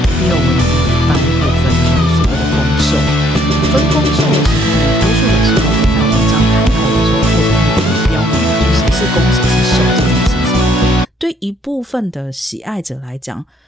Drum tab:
CC |----------------|----------------|x---------------|----------------|
HH |o---o---o---o---|o---o-----------|----o---o---o---|o---o---o---o---|
SD |--------o----o--|--------oooooooo|--------oo------|--------oo------|
BD |o---------------|o---------------|o---------o-----|o---------o-----|

CC |x---------------|
HH |----o---o---o---|
SD |--------oo------|
BD |o---------o-----|